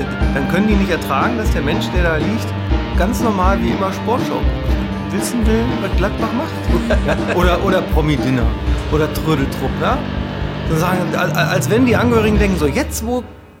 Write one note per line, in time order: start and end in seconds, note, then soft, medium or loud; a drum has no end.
0.00 0.19 G2 medium
0.00 0.22 D3 medium
0.00 0.24 G3 medium
0.07 0.22 F5 medium
0.20 0.69 G2 medium
0.20 0.49 D3 medium
0.20 0.69 G5 loud
0.20 kick loud
0.20 snare loud
0.20 tambourine loud
0.20 crash medium
0.25 0.45 G3 medium
0.46 0.69 G3 medium
0.46 tambourine medium
0.50 0.71 D3 medium
0.71 1.19 G2 medium
0.71 1.20 G3 loud
0.71 kick loud
0.71 snare loud
0.71 crash loud
0.71 tambourine soft
0.71 crash medium
0.97 tambourine medium
1.10 tambourine soft
1.20 1.44 F2 medium
1.20 1.45 F3 loud
1.20 snare loud
1.20 tambourine medium
1.20 crash medium
1.36 tambourine soft
1.45 1.93 A#2 medium
1.45 1.94 A#3 loud
1.45 kick loud
1.45 tambourine medium
1.71 snare loud
1.71 crash medium
1.94 2.18 C3 medium
1.94 2.19 C4 loud
1.94 kick loud
1.94 tambourine medium
2.20 2.69 G2 loud
2.20 2.69 G3 loud
2.20 snare loud
2.20 tambourine loud
2.20 crash medium
2.32 tambourine medium
2.70 2.94 A#2 medium
2.70 2.94 A#3 loud
2.70 kick loud
2.70 snare loud
2.70 tambourine soft
2.70 crash medium
2.93 3.43 G2 loud
2.93 3.43 G3 loud
2.93 kick loud
2.93 tambourine medium
3.08 tambourine soft
3.19 snare loud
3.19 tambourine loud
3.19 crash medium
3.33 tambourine soft
3.44 3.68 A#2 medium
3.44 3.68 A#3 loud
3.44 kick loud
3.44 tambourine medium
3.57 tambourine soft
3.69 4.18 G2 medium
3.69 4.19 G3 loud
3.69 snare loud
3.69 crash medium
3.94 tambourine medium
4.17 4.43 D3 loud
4.17 4.44 D4 loud
4.17 snare loud
4.17 tambourine loud
4.17 crash medium
4.31 tambourine medium
4.43 4.68 C3 medium
4.43 4.68 C4 loud
4.43 kick loud
4.68 5.17 G2 loud
4.68 5.18 G3 loud
4.68 kick loud
4.68 snare loud
4.68 tambourine soft
4.68 crash medium
4.92 tambourine medium
5.17 5.42 F2 medium
5.17 5.43 F3 loud
5.17 snare loud
5.17 tambourine loud
5.17 crash medium
5.43 5.92 A#2 medium
5.43 5.93 A#3 loud
5.43 kick loud
5.43 tambourine medium
5.56 tambourine soft
5.68 snare loud
5.68 crash medium
5.93 6.17 C3 medium
5.93 6.18 C4 loud
5.93 kick loud
5.93 tambourine medium
6.17 6.67 G2 loud
6.17 6.67 G3 loud
6.17 snare loud
6.17 tambourine loud
6.17 crash medium
6.30 tambourine medium
6.67 6.92 A#2 medium
6.67 6.93 A#3 loud
6.67 kick loud
6.67 snare loud
6.67 tambourine soft
6.67 crash medium
6.81 tambourine soft
6.91 7.41 G2 medium
6.91 7.42 G3 loud
6.91 kick loud
6.91 tambourine medium
7.04 tambourine soft
7.17 snare loud
7.17 tambourine loud
7.17 crash medium
7.41 7.66 A#2 medium
7.41 7.66 A#3 loud
7.41 kick loud
7.41 tambourine medium
7.55 tambourine soft
7.67 7.91 G2 loud
7.67 7.92 G3 loud
7.67 snare loud
7.67 crash medium
7.80 tambourine soft
7.92 8.41 F2 medium
7.92 8.42 F3 loud
7.92 kick loud
7.92 tambourine medium
8.06 tambourine soft
8.17 snare loud
8.17 tambourine loud
8.17 crash medium
8.30 tambourine medium
8.41 8.64 G2 medium
8.41 8.66 G3 loud
8.41 kick loud
8.54 tambourine soft
8.65 12.29 G2 loud
8.65 12.30 D3 loud
8.65 12.31 G3 loud
8.65 kick loud
8.65 crash loud
8.65 tambourine medium
8.92 kick medium
8.92 crash soft
9.04 crash soft
9.16 kick medium
9.16 crash soft
9.30 crash soft
9.41 kick medium
9.41 crash soft
9.55 crash soft
9.67 kick medium
9.67 crash soft
9.79 crash medium
9.91 kick medium
9.91 crash soft
10.05 crash medium
10.16 kick medium
10.16 crash medium
10.29 crash medium
10.41 kick medium
10.41 crash medium
10.54 crash medium
10.66 kick medium
10.66 crash medium
10.79 crash medium
10.93 snare medium
11.05 snare medium
11.16 high tom medium
11.29 high tom medium
11.40 high tom loud
11.53 mid tom loud
11.66 mid tom loud
11.78 mid tom loud
11.91 mid tom loud
12.04 mid tom loud
12.15 floor tom loud
12.28 floor tom loud
12.34 12.57 G2 loud
12.34 12.58 D3 loud
12.34 kick loud
12.34 snare loud
12.34 crash loud
12.38 12.59 G3 loud